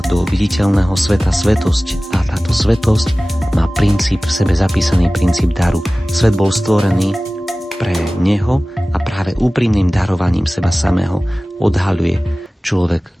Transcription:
Already playing: C4 F4 D5 C6
0.04 A1, closed hi-hat, low woodblock, shaker
0.16 shaker
0.27 finger snap, kick, snare, closed hi-hat, shaker
0.40 closed hi-hat
0.50 D2, closed hi-hat, shaker
0.63 closed hi-hat, shaker
0.74 kick, closed hi-hat, shaker
0.97 D2, snare, closed hi-hat, shaker
1.09 D2, snare, closed hi-hat, shaker
1.20 kick, snare, closed hi-hat, shaker
1.32 F2, low woodblock
1.43 D2, closed hi-hat, shaker
1.56 low woodblock, shaker
1.66 kick, closed hi-hat, shaker
1.90 D1, closed hi-hat, shaker
2.03 shaker
2.13 finger snap, kick, snare, closed hi-hat, shaker
2.26 D2
2.37 E2, closed hi-hat, shaker
2.49 C2, snare, closed hi-hat, mid tom, shaker
2.60 kick, closed hi-hat, shaker
2.72 snare
2.83 D2, closed hi-hat, mid tom, shaker
2.95 D2, closed hi-hat, shaker
3.06 kick, snare, open hi-hat, shaker
3.19 F2, low woodblock
3.29 D2, closed hi-hat, shaker
3.42 kick, low woodblock, shaker
3.52 kick, closed hi-hat, shaker
3.76 A1, snare, closed hi-hat, low woodblock, shaker
3.88 snare, closed hi-hat, shaker
3.99 finger snap, kick, snare, closed hi-hat, shaker
4.12 closed hi-hat
4.22 D2, closed hi-hat, shaker
4.35 closed hi-hat, shaker
4.46 kick, closed hi-hat, shaker
4.69 D2, snare, closed hi-hat, shaker
4.81 D2, snare, closed hi-hat, shaker
4.92 kick, snare, closed hi-hat, shaker
5.05 F2, low woodblock
5.15 D2, closed hi-hat, shaker
5.28 low woodblock, shaker
5.38 kick, closed hi-hat, shaker
5.62 D1, closed hi-hat, shaker
5.75 shaker
5.85 finger snap, kick, snare, closed hi-hat, shaker
5.98 D2
6.08 E2, closed hi-hat, shaker
6.21 C2, snare, closed hi-hat, mid tom, shaker
6.32 closed hi-hat, shaker
6.44 snare
6.55 closed hi-hat, mid tom, shaker
6.67 closed hi-hat, shaker
6.78 snare, open hi-hat, shaker
6.91 mid tom, low woodblock
7.01 closed hi-hat, shaker
7.14 low woodblock, shaker
7.25 closed hi-hat, shaker
7.48 closed hi-hat, low woodblock, shaker
7.61 shaker
7.71 finger snap, snare, closed hi-hat, shaker
7.84 closed hi-hat
7.94 snare, closed hi-hat, zap, shaker
8.07 snare, closed hi-hat, shaker
8.18 closed hi-hat
8.41 D2, snare, closed hi-hat
8.53 D2, snare
8.65 closed hi-hat
8.77 F2, low woodblock
8.87 D2, closed hi-hat
9.00 low woodblock
9.11 closed hi-hat
9.34 D1, closed hi-hat
9.58 closed hi-hat
9.70 D2
9.81 E2, closed hi-hat
9.93 C2, snare, mid tom
10.04 closed hi-hat
10.17 snare
10.27 D2, closed hi-hat, mid tom
10.39 D2
10.51 open hi-hat
10.63 F2, low woodblock
10.74 D2, closed hi-hat
10.86 low woodblock
10.97 closed hi-hat
11.20 A1, closed hi-hat
11.43 closed hi-hat
11.56 closed hi-hat
11.67 D2, closed hi-hat
11.90 closed hi-hat
12.13 D2, snare, closed hi-hat
12.25 D2, snare
12.37 closed hi-hat

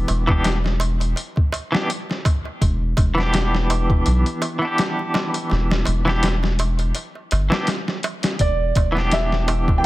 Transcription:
Already playing: E3 B3 D4 G4
0.08 E1, closed hi-hat, darbuka tek
0.27 E3 B3 D4, kick, darbuka tek
0.31 G4
0.44 snare, closed hi-hat, darbuka tek
0.64 snare, darbuka tek
0.80 closed hi-hat, darbuka tek
1.00 closed hi-hat, darbuka tek
1.16 closed hi-hat, darbuka tek
1.36 kick, darbuka tek
1.52 closed hi-hat, darbuka tek
1.72 E3 B3 D4, snare, darbuka tek
1.76 G4
1.90 closed hi-hat, darbuka tek
2.10 snare, darbuka tek
2.25 kick, closed hi-hat, darbuka tek
2.45 darbuka tek
2.62 E1, kick, closed hi-hat, darbuka tek
2.97 E1, kick, closed hi-hat, darbuka tek
3.15 E3 B3, snare, darbuka tek
3.20 D4 G4
3.33 snare, closed hi-hat, darbuka tek
3.55 snare
3.70 closed hi-hat, darbuka tek
3.90 kick, darbuka tek
4.06 B1, closed hi-hat, darbuka tek
4.26 closed hi-hat, darbuka tek
4.42 closed hi-hat, darbuka tek
4.59 E3 B3, darbuka tek
4.65 D4 G4
4.78 snare, closed hi-hat, darbuka tek
4.99 darbuka tek
5.14 snare, darbuka tek
5.34 closed hi-hat, darbuka tek
5.50 E1, snare, darbuka tek
5.70 snare, darbuka tek
5.85 E1, closed hi-hat, darbuka tek
6.05 E3 B3 D4, snare, darbuka tek
6.09 G4
6.23 snare, closed hi-hat, darbuka tek
6.43 snare, darbuka tek
6.59 closed hi-hat, darbuka tek
6.79 closed hi-hat, darbuka tek
6.95 closed hi-hat, darbuka tek
7.15 darbuka tek
7.31 G1, closed hi-hat, darbuka tek
7.50 E3 B3 D4, snare, darbuka tek
7.54 G4
7.67 snare, closed hi-hat, darbuka tek
7.88 snare, darbuka tek
8.03 closed hi-hat, darbuka tek
8.23 snare, closed hi-hat, darbuka tek
8.39 E1 D5, kick, closed hi-hat, darbuka tek
8.75 E1, kick, closed hi-hat, darbuka tek
8.92 E3 B3
8.97 D4 G4, snare, darbuka tek
9.12 E5, snare, closed hi-hat, darbuka tek
9.32 snare
9.48 closed hi-hat, darbuka tek
9.68 kick, darbuka tek
9.78 G5

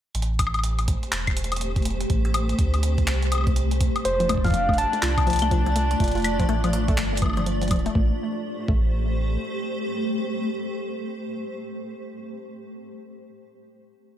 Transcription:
0.15 A1 A3 G4 C5, closed hi-hat
0.22 closed hi-hat
0.39 kick, closed hi-hat, high woodblock
0.47 high woodblock
0.54 closed hi-hat, high woodblock
0.59 high woodblock
0.64 closed hi-hat
0.79 closed hi-hat, high woodblock
0.88 kick, closed hi-hat
1.03 closed hi-hat
1.12 E1, clap, closed hi-hat
1.27 kick, closed hi-hat, high woodblock
1.37 closed hi-hat
1.44 closed hi-hat
1.52 closed hi-hat, high woodblock
1.56 closed hi-hat
1.61 closed hi-hat
1.76 kick, closed hi-hat
1.82 closed hi-hat
1.85 closed hi-hat
1.90 closed hi-hat
2.01 closed hi-hat
2.10 A1, kick, closed hi-hat
2.25 closed hi-hat
2.34 closed hi-hat, high woodblock
2.49 closed hi-hat
2.59 D2, kick, closed hi-hat
2.74 closed hi-hat, high woodblock
2.83 closed hi-hat
2.98 kick, closed hi-hat
3.07 C2, clap, closed hi-hat
3.23 closed hi-hat
3.32 closed hi-hat, high woodblock
3.35 high woodblock
3.38 high woodblock
3.41 high woodblock
3.44 kick, closed hi-hat, high woodblock
3.56 closed hi-hat
3.71 closed hi-hat
3.81 kick, closed hi-hat
3.96 closed hi-hat, high woodblock
4.05 F1 A3 D4 F4 C5 D5, closed hi-hat
4.20 F3, closed hi-hat
4.29 A3, kick, closed hi-hat, high woodblock
4.34 kick
4.38 kick
4.44 F3 F5, kick, closed hi-hat
4.46 closed hi-hat
4.48 closed hi-hat
4.50 kick, closed hi-hat
4.52 closed hi-hat
4.54 F3, closed hi-hat
4.69 A3, kick, high woodblock
4.74 closed hi-hat
4.78 A5, closed hi-hat
4.93 A3, closed hi-hat
5.03 C2 F4, clap, closed hi-hat
5.18 kick, closed hi-hat, high woodblock
5.27 F3, closed hi-hat
5.30 closed hi-hat
5.33 closed hi-hat
5.36 closed hi-hat
5.39 A3, closed hi-hat
5.42 closed hi-hat, high woodblock
5.51 F3, kick, closed hi-hat
5.66 F3, closed hi-hat
5.76 A3, closed hi-hat
5.91 closed hi-hat
6.00 F1 A3, kick, closed hi-hat
6.04 closed hi-hat
6.08 closed hi-hat
6.11 closed hi-hat
6.15 F4, closed hi-hat
6.18 closed hi-hat
6.20 closed hi-hat
6.22 closed hi-hat
6.24 closed hi-hat, high woodblock
6.40 F3, kick, closed hi-hat
6.49 A1 A3, closed hi-hat
6.64 F3, closed hi-hat, high woodblock
6.73 F3, closed hi-hat
6.88 A3, kick, closed hi-hat
6.98 G1, clap, closed hi-hat
7.13 A3
7.17 closed hi-hat
7.22 E3, kick, closed hi-hat, high woodblock
7.26 high woodblock
7.30 high woodblock
7.33 closed hi-hat, high woodblock
7.37 F3, high woodblock
7.39 high woodblock
7.42 high woodblock
7.46 F3, closed hi-hat
7.62 F3, closed hi-hat
7.68 closed hi-hat
7.71 D1 F3, kick, closed hi-hat, high woodblock
7.76 closed hi-hat
7.79 closed hi-hat
7.86 A3, closed hi-hat
7.95 A1 A3 G4 C5, kick
8.68 A1 A3, kick

